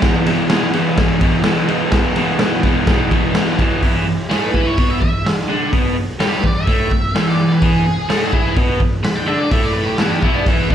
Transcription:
0.01 overdriven electric guitar E2 B2 E3, kick, snare, ride
0.26 overdriven electric guitar E2 B2 E3, ride
0.50 overdriven electric guitar E2 B2 E3, snare, ride
0.73 overdriven electric guitar E2 B2 E3, ride
0.98 overdriven electric guitar E2 B2 E3, kick, snare, ride
1.21 overdriven electric guitar E2 B2 E3, kick, ride
1.44 overdriven electric guitar E2 B2 E3, snare, ride
1.68 overdriven electric guitar E2 B2 E3, ride
1.92 overdriven electric guitar E2 B2 E3, kick, snare, ride
2.16 overdriven electric guitar E2 B2 E3, ride
2.39 overdriven electric guitar E2 B2 E3, snare, ride
2.63 overdriven electric guitar E2 B2 E3, kick, ride
2.87 overdriven electric guitar E2 B2 E3, kick, snare, ride
3.11 overdriven electric guitar E2 B2 E3, kick, ride
3.35 overdriven electric guitar E2 B2 E3, snare, ride
3.59 overdriven electric guitar E2 B2 E3, kick, ride
3.82 overdriven electric guitar E2 E3, kick, open hi-hat
4.06 overdriven electric guitar E2
4.30 overdriven electric guitar A2 A3, lead electric guitar G#4, snare, open hi-hat
4.44 lead electric guitar B4
4.54 overdriven electric guitar E3 E4, kick
4.67 lead electric guitar C#5
4.78 overdriven electric guitar B2 B3, kick, open hi-hat
4.90 lead electric guitar E5
5.01 overdriven electric guitar E2, lead electric guitar E5, kick
5.26 overdriven electric guitar E2, snare, open hi-hat
5.49 overdriven electric guitar D3 D4
5.73 overdriven electric guitar B2 B3, kick, open hi-hat
5.96 muted overdriven electric guitar stroke
6.20 overdriven electric guitar G2 G3, lead electric guitar G4, snare, open hi-hat
6.33 lead electric guitar B4
6.44 overdriven electric guitar E2, lead electric guitar D5, kick
6.55 lead electric guitar E5
6.67 overdriven electric guitar A2 A3, kick, open hi-hat
6.91 overdriven electric guitar E2, kick
7.15 overdriven electric guitar E2 E3, snare, open hi-hat
7.29 lead electric guitar D5
7.52 lead electric guitar B4
7.62 overdriven electric guitar E2 E3, lead electric guitar G#4, kick, open hi-hat
7.86 overdriven electric guitar E2
8.09 overdriven electric guitar A2 A3, snare, open hi-hat
8.33 overdriven electric guitar E3 E4, kick
8.57 overdriven electric guitar B2 B3, kick, open hi-hat
8.80 overdriven electric guitar E2, kick
9.03 overdriven electric guitar E2, lead electric guitar B5, snare, open hi-hat
9.15 lead electric guitar G5
9.27 overdriven electric guitar D3 D4, lead electric guitar E5
9.38 lead electric guitar D5
9.51 overdriven electric guitar A2 A3, lead electric guitar E5, kick, open hi-hat
9.64 lead electric guitar D5
9.73 lead electric guitar B4
9.86 lead electric guitar G4
9.98 overdriven electric guitar E2 E3, lead electric guitar B4, snare, open hi-hat
10.10 lead electric guitar G4
10.22 overdriven electric guitar B2 B3, lead electric guitar E4, kick
10.35 lead electric guitar D4
10.46 overdriven electric guitar E2 E3, lead electric guitar E4, kick, open hi-hat
10.70 overdriven electric guitar D3, lead electric guitar E4, kick

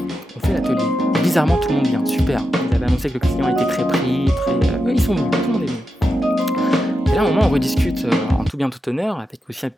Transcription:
0.09 snare, closed hi-hat, sleigh bells
0.29 closed hi-hat
0.43 tine electric piano G#2 F#3 A#3 C4 D#4, kick, closed hi-hat, sleigh bells
0.63 vibraphone D#5 D#6, closed hi-hat
0.77 vibraphone C5 C6, closed hi-hat, sleigh bells
0.98 tine electric piano G#2 F#3 A#3 C4 D#4, closed hi-hat
1.13 cross-stick, snare, closed hi-hat, sleigh bells
1.48 vibraphone G#4 G#5, kick, closed hi-hat, sleigh bells
1.68 tine electric piano G#2 F#3 A#3 C4 D#4, closed hi-hat
1.84 closed hi-hat, sleigh bells
2.18 kick, closed hi-hat, sleigh bells
2.38 closed hi-hat
2.53 cross-stick, snare, closed hi-hat, sleigh bells
2.72 kick, closed hi-hat
2.88 kick, closed hi-hat, sleigh bells
3.08 closed hi-hat
3.22 tine electric piano D#2 F#3 A#3 C#4 F4, kick, closed hi-hat, sleigh bells
3.42 vibraphone F#4 F#5, closed hi-hat
3.55 vibraphone D#5 D#6, closed hi-hat, sleigh bells
3.77 tine electric piano D#2 F#3 A#3 C#4 F4, closed hi-hat
3.92 cross-stick, snare, closed hi-hat, sleigh bells
4.27 vibraphone C#5 C#6, kick, closed hi-hat, sleigh bells
4.46 tine electric piano D#2 F#3 A#3 C#4 F4, closed hi-hat
4.62 kick, closed hi-hat, sleigh bells
4.97 kick, closed hi-hat, sleigh bells
5.16 tine electric piano D#2 F#3 A#3 C#4 F4, closed hi-hat
5.32 cross-stick, snare, closed hi-hat, sleigh bells
5.54 closed hi-hat
5.67 snare, closed hi-hat, sleigh bells
5.87 closed hi-hat
6.01 tine electric piano G#2 F#3 A#3 C4 D#4, kick, closed hi-hat, sleigh bells
6.22 vibraphone D#5 D#6, closed hi-hat
6.37 vibraphone C5 C6, closed hi-hat, sleigh bells
6.56 tine electric piano G#2 F#3 A#3 C4 D#4, closed hi-hat
6.71 cross-stick, snare, closed hi-hat, sleigh bells
7.06 vibraphone G#4 G#5, kick, closed hi-hat, sleigh bells
7.26 tine electric piano G#2 F#3 A#3 C4 D#4, closed hi-hat
7.41 kick, closed hi-hat, sleigh bells
7.62 closed hi-hat
7.76 kick, closed hi-hat, sleigh bells
7.97 closed hi-hat
8.12 cross-stick, snare, closed hi-hat, sleigh bells
8.30 kick
8.46 kick, closed hi-hat, sleigh bells

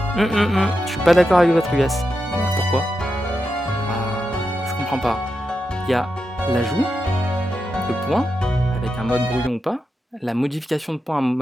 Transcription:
Already playing: trumpet C#4, violin section F5
0.09 cavaquinho G#4 C#5 F5
0.31 upright bass F#2, cavaquinho F#4 A4 C#5 F#5, trumpet F#4, violin section A5
0.54 trumpet E4, cavaquinho A4 C#5 F#5, violin section G#5
0.76 trumpet D4, cavaquinho F#4 A4 C#5 F#5, violin section F#5
0.97 upright bass C#2, trumpet C#4, cavaquinho F#4 A4 C#5 F#5, violin section E5
1.21 trumpet B3, cavaquinho F#4 A4 C#5 F#5, violin section D5
1.43 trumpet A3, cavaquinho A4 C#5 F#5, violin section C#5
1.65 upright bass B1, trumpet B3, cavaquinho D4 B4 D5 F#5, violin section D5
1.89 trumpet B3, cavaquinho B4 D5 F#5, violin section D5
2.10 cavaquinho D4 B4 D5 F#5, trumpet D4, violin section F#5
2.31 upright bass F#2, cavaquinho D4 B4 D5 F#5, trumpet F#4, violin section B5
2.56 cavaquinho D4 B4 D5 F#5
2.78 cavaquinho B4 D5 F#5
2.99 upright bass C#2, trumpet G#3, cavaquinho F4 G#4 C#5 F5, violin section C#5
3.23 trumpet B3, cavaquinho G#4 C#5 F5, violin section D5
3.45 trumpet C#4, cavaquinho F4 G#4 C#5 F5, violin section F5
3.66 upright bass G#1, trumpet G#3, cavaquinho F4 G#4 C#5 F5, violin section C#5
3.90 cavaquinho F4 G#4 C#5 F5
4.12 cavaquinho G#4 C#5 F5
4.33 upright bass F#2, trumpet C#4, cavaquinho F#4 A4 C#5 F#5, violin section F#5
4.58 cavaquinho A4 C#5 F#5
4.80 cavaquinho F#4 A4 C#5 F#5
5.01 upright bass C#2, cavaquinho F#4 A4 C#5 F#5
5.26 cavaquinho F#4 A4 C#5 F#5
5.49 cavaquinho A4 C#5 F#5
5.69 upright bass F#2, cavaquinho F#4 A#4 C#5 F#5
6.16 cavaquinho F#4 A#4 C#5 F#5
6.38 upright bass F#2, trumpet A#3, cavaquinho F#4 A#4 C#5 F#5, violin section C#5
6.60 trumpet D#4, violin section F#5
6.82 trumpet C#4, cavaquinho A#4 C#5 F#5, violin section F5
7.03 upright bass F#2, trumpet A#3, cavaquinho F#4 A#4 C#5 F#5, violin section D#5
7.27 trumpet A#3, violin section C#5
7.48 trumpet G#3, cavaquinho F#4, violin section B4
7.53 cavaquinho A#4 C#5 F#5
7.72 upright bass F#2, trumpet A#3, cavaquinho F#4 A#4 C#5 F#5, violin section C#5
8.19 cavaquinho A#4 C#5 F#5
8.41 upright bass B1, cavaquinho F#4 B4 D#5 F#5
8.86 cavaquinho F#4 B4 D#5 F#5
9.08 upright bass B1, trumpet B3, cavaquinho F#4 B4 D#5 F#5, violin section D#5
9.31 trumpet F4, violin section G#5

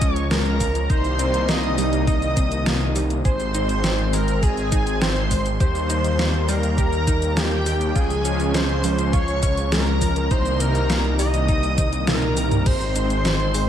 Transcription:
Already playing: detuned saw bass C#2, analog synth pad F3 G#3 C#4, analog synth lead D#5, string machine D#6
0.02 synth arpeggio sound C#4, kick, closed hi-hat, shaker
0.14 analog synth lead C#5, string machine C#6, closed hi-hat, shaker
0.31 synth arpeggio sound G#3, analog synth lead A#4, string machine A#5, snare, closed hi-hat, shaker
0.46 closed hi-hat
0.60 synth arpeggio sound F3, kick, open hi-hat, shaker
0.75 closed hi-hat, shaker
0.90 detuned saw bass C2, analog synth pad C3 D#3 G3 A#3 D#4, synth arpeggio sound D#4, analog synth lead C5, string machine C6, kick, closed hi-hat, shaker
1.05 closed hi-hat, shaker
1.19 synth arpeggio sound C4, analog synth lead C5, string machine C6, closed hi-hat, shaker
1.34 closed hi-hat, shaker
1.49 synth arpeggio sound A#3, analog synth lead D#5, string machine D#6, snare, closed hi-hat, shaker
1.63 closed hi-hat
1.78 synth arpeggio sound G3, open hi-hat, shaker
1.93 closed hi-hat, shaker
2.07 synth arpeggio sound D#4, analog synth lead D#5, string machine D#6, kick, closed hi-hat, shaker
2.22 closed hi-hat, shaker
2.37 synth arpeggio sound C4, kick, closed hi-hat, shaker
2.52 closed hi-hat, shaker
2.66 synth arpeggio sound A#3, snare, closed hi-hat, shaker
2.81 closed hi-hat
2.96 synth arpeggio sound G3, open hi-hat, shaker
3.10 closed hi-hat, shaker
3.25 detuned saw bass G#1, analog synth pad G#3 C4, synth arpeggio sound G#4, analog synth lead C5, string machine C6, kick, closed hi-hat, shaker
3.40 closed hi-hat, shaker
3.54 synth arpeggio sound D#4, closed hi-hat, shaker
3.69 closed hi-hat, shaker
3.84 synth arpeggio sound C4, snare, closed hi-hat, shaker
3.99 closed hi-hat
4.13 synth arpeggio sound G#3, analog synth lead A#4, string machine A#5, open hi-hat, shaker
4.28 closed hi-hat, shaker
4.43 synth arpeggio sound G#4, analog synth lead G#4, string machine G#5, kick, closed hi-hat, shaker
4.57 closed hi-hat, shaker
4.72 synth arpeggio sound D#4, kick, closed hi-hat, shaker
4.87 closed hi-hat, shaker
5.02 synth arpeggio sound C4, analog synth lead C5, string machine C6, snare, closed hi-hat, shaker
5.16 closed hi-hat
5.31 synth arpeggio sound G#3, kick, open hi-hat, shaker
5.46 closed hi-hat, shaker
5.60 detuned saw bass D#2, analog synth pad D#3 G3 A#3, synth arpeggio sound G4, analog synth lead C5, string machine C6, kick, closed hi-hat, shaker
5.75 closed hi-hat, shaker
5.90 synth arpeggio sound D#4, closed hi-hat, shaker
6.04 closed hi-hat, shaker
6.19 synth arpeggio sound A#3, snare, closed hi-hat, shaker
6.34 closed hi-hat
6.49 synth arpeggio sound G3, analog synth lead A#4, string machine A#5, open hi-hat, shaker
6.63 closed hi-hat, shaker
6.78 synth arpeggio sound G4, analog synth lead A#4, string machine A#5, kick, closed hi-hat, shaker
6.93 closed hi-hat, shaker
7.07 synth arpeggio sound D#4, kick, closed hi-hat, shaker
7.22 closed hi-hat, shaker
7.37 synth arpeggio sound A#3, analog synth lead G4, string machine G5, snare, closed hi-hat, shaker
7.52 closed hi-hat
7.66 synth arpeggio sound G3, open hi-hat, shaker
7.81 closed hi-hat, shaker
7.96 detuned saw bass C#2, analog synth pad F3 G#3 C#4, synth arpeggio sound F4, analog synth lead G#4, string machine G#5, kick, closed hi-hat, shaker
8.10 closed hi-hat, shaker
8.25 synth arpeggio sound C#4, closed hi-hat, shaker
8.40 closed hi-hat, shaker
8.54 synth arpeggio sound G#3, analog synth lead C5, string machine C6, snare, closed hi-hat, shaker
8.69 closed hi-hat
8.84 synth arpeggio sound F3, open hi-hat, shaker
8.99 closed hi-hat, shaker
9.13 synth arpeggio sound F4, analog synth lead C#5, string machine C#6, kick, closed hi-hat, shaker
9.28 closed hi-hat, shaker
9.43 synth arpeggio sound C#4, kick, closed hi-hat, shaker
9.57 closed hi-hat, shaker
9.72 synth arpeggio sound G#3, analog synth lead A#4, string machine A#5, snare, closed hi-hat, shaker
9.87 closed hi-hat
10.01 synth arpeggio sound F3, kick, open hi-hat, shaker
10.16 closed hi-hat, shaker
10.31 detuned saw bass C2, analog synth pad C3 D#3 G3 A#3 D#4, synth arpeggio sound D#4, analog synth lead C5, string machine C6, kick, closed hi-hat, shaker
10.46 closed hi-hat, shaker
10.60 synth arpeggio sound C4, analog synth lead A#4, string machine A#5, closed hi-hat, shaker
10.75 closed hi-hat, shaker
10.90 synth arpeggio sound A#3, snare, closed hi-hat, shaker
11.04 closed hi-hat
11.19 synth arpeggio sound G3, analog synth lead D#5, string machine D#6, open hi-hat, shaker
11.34 closed hi-hat, shaker
11.48 synth arpeggio sound D#4, kick, closed hi-hat, shaker
11.63 closed hi-hat, shaker
11.78 synth arpeggio sound C4, kick, closed hi-hat, high tom, shaker
11.93 closed hi-hat, shaker
12.07 synth arpeggio sound A#3, analog synth lead A#4, string machine A#5, snare, closed hi-hat, mid tom, shaker
12.22 closed hi-hat, mid tom
12.37 synth arpeggio sound G3, open hi-hat, shaker
12.51 closed hi-hat, mid tom, shaker
12.66 detuned saw bass G#1, analog synth pad G#3 C4, synth arpeggio sound G#4, analog synth lead C5, string machine C6, kick, closed hi-hat, crash, shaker
12.81 closed hi-hat, shaker
12.96 synth arpeggio sound D#4, closed hi-hat, shaker
13.10 closed hi-hat, shaker
13.25 synth arpeggio sound C4, snare, closed hi-hat, shaker
13.40 closed hi-hat
13.54 synth arpeggio sound G#3, open hi-hat, shaker

